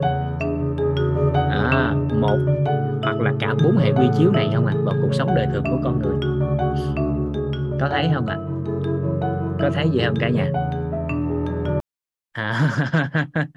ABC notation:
X:1
M:7/8
L:1/8
Q:1/4=160
K:Emix
V:1 name="Grand piano"
f z e z G z d | f z e z G z d | f z e z G z c | f z e z G z c |
f z e z G z d | f z e z G z d | f z e z G z c | f z e z G z c |
f z e z G z d |]
V:2 name="Marimba"
G z D z G F z | G z D z G F z | A z E z A G z | A z E z A G z |
G z D z G F z | G z D z G F z | A z E z A G z | A z E z A G z |
z G z D z G F |]
V:3 name="Alto flute"
G G G G G G G | G G G G G G z | G G G G G G G | G G G G G G z |
F F F F F F F | F F F F F F z | E E E E E E E | E E E E E E z |
D6- D |]
V:4 name="Harp" clef=bass
B, B, G, C, G,2 D,- | D, B, G, C, G,2 D, | z B, A, C, A,2 E,- | E, B, A, C, A,2 E, |
z A, G, C, G,2 D,- | D, A, G, C, G,2 D, | z B, A, C, A,2 E,- | E, B, A, C, A,2 E, |
z B, G, B,, G, F, D, |]
V:5 name="Double bass" clef=bass
E,,6- E,,- | E,,6- E,, | A,,6- A,,- | A,,6- A,, |
D,,6- D,,- | D,,6- D,, | F,,6- F,,- | F,,6- F,, |
E,,6- E,, |]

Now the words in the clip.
à, một hoặc là cả bốn hệ quy chiếu này không ạ? À, vào cuộc sống đời thường của con người. Có thấy không ạ? À? có thấy gì không cả nhà? À,